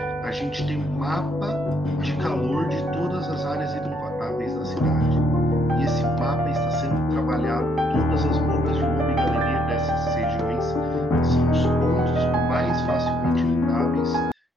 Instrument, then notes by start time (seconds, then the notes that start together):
grand piano
Already playing: G1 D2 B3 F#4 A4 B4 D5 F#5 B5 F#6 A6 D7
0.03 F#5
0.22 B4
0.40 F#5
0.59 G1
0.77 G2
0.96 C#4
1.14 E4
1.31 B4
1.48 E5
1.66 G1
1.84 F#2
2.02 C#4
2.19 F#4
2.35 B4
2.52 A5
2.68 C#5
2.87 F#5
3.04 C#5
3.22 F#5
3.39 C#5
3.56 F#5
3.74 C#5
3.92 A5
4.10 B4
4.28 F#4
4.46 C#4
4.63 F#2
4.80 D#1 D#2
5.00 A#2
5.17 D4
5.34 F4
5.52 A#4
5.70 G5
5.87 D5
6.04 F5
6.21 D5
6.39 F5
6.56 D5
6.73 F5
6.91 D#2
7.08 D#3
7.26 C4
7.43 G4
7.60 A4
7.78 G5
7.94 D#1 D#2
8.13 D3
8.30 D4
8.48 G4
8.65 A4
8.82 F5
9.00 D5
9.17 G5
9.35 D5 D6 G6
9.41 A6
9.54 G5
9.71 D5
9.89 G5
10.07 D5
10.23 F5
10.41 A4
10.58 G4
10.75 D4
10.94 D3
11.11 E1 E2
11.29 B2
11.47 D#4
11.64 G#4
11.81 B4
11.98 F#5
12.16 D#5
12.34 G#5
12.53 D#5
12.70 G#5
12.88 D#5
13.06 G#5
13.24 E2
13.43 E3
13.62 C#4
13.80 G#4
13.97 A#4
14.14 G#5